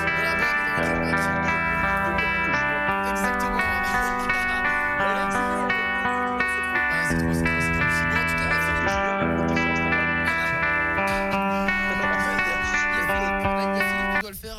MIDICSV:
0, 0, Header, 1, 2, 480
1, 0, Start_track
1, 0, Key_signature, 1, "minor"
1, 0, Tempo, 704225
1, 528, Time_signature, 6, 3, 24, 8
1, 9686, End_track
2, 0, Start_track
2, 0, Title_t, "Clean electric guitar"
2, 0, Program_c, 0, 27
2, 0, Note_on_c, 0, 40, 57
2, 0, Note_on_c, 0, 55, 54
2, 50, Note_on_c, 0, 64, 52
2, 287, Note_on_c, 0, 62, 50
2, 288, Note_off_c, 0, 40, 0
2, 528, Note_on_c, 0, 40, 58
2, 766, Note_off_c, 0, 55, 0
2, 769, Note_on_c, 0, 55, 52
2, 1002, Note_off_c, 0, 64, 0
2, 1010, Note_on_c, 0, 64, 51
2, 1246, Note_off_c, 0, 55, 0
2, 1249, Note_on_c, 0, 55, 50
2, 1480, Note_off_c, 0, 64, 0
2, 1488, Note_on_c, 0, 64, 54
2, 1509, Note_off_c, 0, 62, 0
2, 1727, Note_off_c, 0, 40, 0
2, 1728, Note_on_c, 0, 62, 52
2, 1966, Note_off_c, 0, 55, 0
2, 1966, Note_on_c, 0, 55, 64
2, 1967, Note_off_c, 0, 64, 0
2, 2208, Note_on_c, 0, 59, 50
2, 2448, Note_on_c, 0, 66, 52
2, 2683, Note_off_c, 0, 59, 0
2, 2686, Note_on_c, 0, 59, 53
2, 2920, Note_off_c, 0, 66, 0
2, 2928, Note_on_c, 0, 66, 59
2, 3164, Note_off_c, 0, 62, 0
2, 3167, Note_on_c, 0, 62, 56
2, 3404, Note_off_c, 0, 55, 0
2, 3406, Note_on_c, 0, 55, 60
2, 3636, Note_off_c, 0, 59, 0
2, 3645, Note_on_c, 0, 59, 51
2, 3876, Note_off_c, 0, 66, 0
2, 3884, Note_on_c, 0, 66, 59
2, 4115, Note_off_c, 0, 59, 0
2, 4123, Note_on_c, 0, 59, 63
2, 4355, Note_off_c, 0, 66, 0
2, 4364, Note_on_c, 0, 66, 63
2, 4365, Note_off_c, 0, 62, 0
2, 4601, Note_on_c, 0, 62, 56
2, 4605, Note_off_c, 0, 55, 0
2, 4841, Note_on_c, 0, 40, 66
2, 4842, Note_off_c, 0, 62, 0
2, 4843, Note_off_c, 0, 59, 0
2, 4844, Note_off_c, 0, 66, 0
2, 5081, Note_on_c, 0, 64, 54
2, 5323, Note_on_c, 0, 62, 56
2, 5552, Note_off_c, 0, 64, 0
2, 5560, Note_on_c, 0, 64, 64
2, 5796, Note_off_c, 0, 62, 0
2, 5799, Note_on_c, 0, 62, 54
2, 6042, Note_off_c, 0, 40, 0
2, 6043, Note_on_c, 0, 55, 58
2, 6282, Note_on_c, 0, 40, 62
2, 6511, Note_off_c, 0, 64, 0
2, 6520, Note_on_c, 0, 64, 55
2, 6758, Note_off_c, 0, 62, 0
2, 6761, Note_on_c, 0, 62, 56
2, 6996, Note_off_c, 0, 64, 0
2, 7004, Note_on_c, 0, 64, 64
2, 7239, Note_off_c, 0, 62, 0
2, 7242, Note_on_c, 0, 62, 61
2, 7480, Note_off_c, 0, 55, 0
2, 7483, Note_off_c, 0, 40, 0
2, 7483, Note_on_c, 0, 55, 59
2, 7720, Note_off_c, 0, 55, 0
2, 7723, Note_on_c, 0, 55, 58
2, 7724, Note_off_c, 0, 64, 0
2, 7963, Note_on_c, 0, 66, 59
2, 8199, Note_off_c, 0, 62, 0
2, 8202, Note_on_c, 0, 62, 50
2, 8434, Note_off_c, 0, 66, 0
2, 8443, Note_on_c, 0, 66, 62
2, 8680, Note_off_c, 0, 62, 0
2, 8683, Note_on_c, 0, 62, 61
2, 8921, Note_off_c, 0, 55, 0
2, 8924, Note_on_c, 0, 55, 53
2, 9163, Note_off_c, 0, 55, 0
2, 9166, Note_on_c, 0, 55, 71
2, 9401, Note_off_c, 0, 66, 0
2, 9409, Note_on_c, 0, 66, 58
2, 9643, Note_off_c, 0, 62, 0
2, 9646, Note_on_c, 0, 62, 53
2, 9686, Note_off_c, 0, 55, 0
2, 9686, Note_off_c, 0, 62, 0
2, 9686, Note_off_c, 0, 66, 0
2, 9686, End_track
0, 0, End_of_file